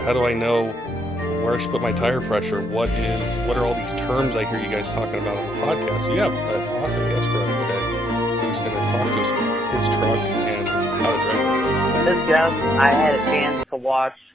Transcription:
Already playing: D#2 D#3 A#3 G4 A#4 C5 C6
0.05 D#4
0.18 D#3 A#3 C4 F4 G4 A#4 D#5 A#6
0.36 A4 D#5 A5
0.52 D#3 A#3 C4 D#4 G4 A#4 D#5 G5 A#6
0.69 G4 A4 A5
0.84 F1 F2 F3 D4 G4 G5
1.01 D4
1.17 D3 D4 F4 A#4 D5 F5 A#6
1.53 D4 F4 A#4 D5 A#6
1.70 D#3 F4
1.85 F1 F2 F3
2.02 G3 C4
2.19 A3 C4 F4 A4 C5 A6
2.36 C5
2.54 C4 F4 A4 C5 A6
2.68 A#2 G3 F4
2.73 A#3
2.78 D4 F4
2.85 A#1 F3 F4 D5 F5, concert bass drum, crash
3.19 A#3 D4 F4
3.52 G3 A#3 D4 G4 G5
3.69 F3 F4 F5
3.84 A#1 G3 G4 G5
4.17 F3 A#3 D4 F4 F5
4.34 A#3 A#4 A#5
4.53 G3 A#3 D4 G4 G5
4.68 A2
4.72 C4
4.77 D#4
4.82 F4 D#5 F5
4.86 A1 F3 F4 C5 F5
5.17 A3 C4 D#4 A4 A5
5.35 G3 G4 G5
5.52 A3 C4 D#4 A4 A5
5.84 A1 C4 C5 C6
6.18 C4 D#4
6.34 D#3 D#4 D#5
6.49 F3 C4 D#4 F4 F5
6.65 A#2 D#3 D#4 D#5
6.69 A#3
6.74 D4
6.79 D4 F4 G4 D5
6.83 A#1 D3 A#4 D5
7.12 A#3 D4 F4 D5 D6
7.16 D4
7.46 A#3 C4 D4 G4 C5 C6
7.61 A#3 A#4 A#5
7.75 A#1 D4 F4 D5 D6
7.91 C4 C5 C6
8.07 A#3 D4 A#4 A#5
8.39 A3 A#3 D4 A4 A5
8.54 G#2 F4 F5
8.58 F3 A#3
8.63 D4
8.68 G#3 F4 G#5
8.72 G#1 F4 G#4 A#4 D5 G#5
9.04 A#3 C4 D4 G#4 C5 C6
9.37 A#3 D4 A#4 A#5
9.67 G#1 G#3 F4 G#4 G#5
10.02 A#3 D4 F4
10.17 G3 G4 G5
10.33 F3 A#3 D4 F4 F5
10.47 G2
10.52 A#3
10.56 D#4
10.61 G4
10.65 G1 F4 A#4 D#5 F5 F6
10.80 D#4 D#5 D#6
10.97 A#3 D4 D#4 A#4 D5 D6
11.13 A#3 A#4 A#5
11.31 A#3 C4 D#4 G4 C5 C6
11.62 G1 A#3 A#4 A#5
11.94 A#3 D#4 F4
12.27 A#3 C4 D#4 C5 C6
12.42 G2 A3 A4 A5
12.47 C4
12.51 E4
12.56 G4 E5 A#5
12.60 G1 A#3 G4 A#4 C5 A#5
12.91 A3 C4 E4 A4 A5
13.25 G3 C4 E4 G4 G5
13.40 C4 C5 C6
13.57 G1 A#3 G4 A#4 A#5

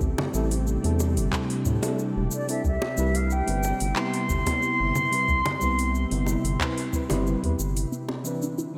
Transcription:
Already playing: C3 A3 G4
0.01 A1 D4, kick, shaker
0.18 high bongo, low conga
0.32 A1 G3 C4 E4 A4, shaker
0.51 open hi-hat, shaker
0.67 shaker
0.82 E2 G3 C4 E4 A4, open hi-hat
1.00 high bongo, shaker
1.17 G1, open hi-hat, shaker
1.31 G3 C4 E4 A4, kick, clap, shaker
1.50 open hi-hat
1.66 A2, kick, shaker
1.81 G3 C4 E4 A4, open hi-hat, high bongo, shaker
1.99 shaker
2.17 E1
2.31 D5, shaker
2.47 G3 C4 E4 A4 E5, open hi-hat, shaker
2.64 C2 C3 E4 E5, kick, shaker
2.82 high bongo
2.96 C2 G3 C4 E4 B4, shaker
3.15 F5, open hi-hat, shaker
3.30 G5, shaker
3.47 G1 G3 C4 E4 B4, open hi-hat
3.63 high bongo, shaker
3.80 G1, open hi-hat, shaker
3.95 G3 B3 C4 E4 C6, clap, shaker
4.14 open hi-hat
4.29 G1, kick, shaker
4.45 G3 B3 C4 E4, kick, open hi-hat, high bongo, shaker
4.63 shaker
4.80 G1
4.95 low conga, shaker
5.11 G3 C4 E4 B4, open hi-hat, shaker
5.28 C2, kick, shaker
5.46 open hi-hat, high bongo, low conga
5.60 C2 G3 B3 C4 E4, kick, shaker
5.79 open hi-hat, shaker
5.95 shaker
6.10 G1 G3 B3 C4 E4, open hi-hat
6.26 high bongo, shaker
6.44 G1, open hi-hat, shaker
6.59 G3 C4 E4 B4, kick, clap, shaker
6.78 open hi-hat
6.92 G3 C4 E4 B4, kick, shaker
7.09 G1 G3 C4 E4 B4, open hi-hat, high bongo, low conga, shaker
7.27 shaker
7.43 E2 G3 C4 E4 B4, kick, open hi-hat
7.59 G1, shaker
7.77 open hi-hat, shaker
7.91 D3 B3 C4 E4 B4, shaker
8.09 C4, high bongo
8.24 E3 C4 D4 B4, shaker
8.42 D4, shaker
8.58 E4, shaker
8.74 E3

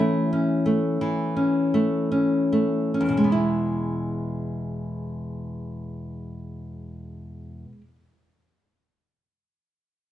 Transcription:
Already playing: E3 C#4
0.00 A3 E4
0.33 C#4
0.66 A3
1.01 E3
1.36 C#4
1.74 A3
2.12 C#4
2.52 A3
2.94 C#4
3.01 E2
3.09 B2
3.17 G#3
3.24 B3
3.32 E4

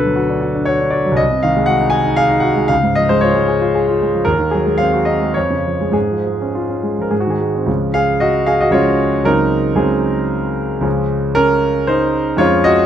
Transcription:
Already playing: D2 B2 D3 A4 B4
0.05 F#3
0.16 F#4
0.29 D4
0.41 F#4
0.55 D4
0.65 F#4 C#5
0.80 D4
0.90 F#4 D5
1.05 F#3
1.12 C2
1.17 D#5
1.31 C3
1.43 D#3 F5
1.56 G#3
1.66 F#4 F#5
1.81 D#4
1.90 G#4 G#5
2.05 D#4
2.16 G#4 F5
2.30 D#4
2.40 F#4 F#5
2.56 G#3
2.68 C#2 F5
2.83 G#2
2.95 F3 D#5
3.09 G#3 C5
3.21 F4 C#5
3.34 G#3
3.48 G#4
3.62 F4
3.75 G#4
3.88 F4
4.02 G#3
4.15 F3
4.25 D#2 A#4
4.39 D#3
4.51 F#3 G#4
4.66 G#3
4.78 C4 F5
4.93 F#4
5.05 C4 D#5
5.22 G#3
5.34 F2 C#5
5.50 C#3
5.67 F3
5.81 G#3
5.92 G#2 G#4
6.11 F3
6.26 G#3
6.42 C#4
6.55 F4
6.69 C#4
6.83 G#3
6.98 F3 A#4
7.11 G#2 G#4
7.20 F#4
7.27 D#3 G#4
7.41 G#3
7.55 C4
7.66 C#2 F3 G#3 C#4
7.94 G#4 F5
8.20 F#4 D#5
8.46 G#4 F5
8.61 F#4 D#5
8.71 C#2 F3 G#3 C#4 F4 C#5
9.24 C#2 F#3 G#3 C4 D#4 A#4
9.75 C#2 F#3 G#3 C4 G#4
10.81 C#2 F3 G#3 C#4
11.35 C#4 A#4
11.87 D#4 C5
12.37 F2 F3 G#3 C#4 F4 C#5
12.64 F#4 D#5

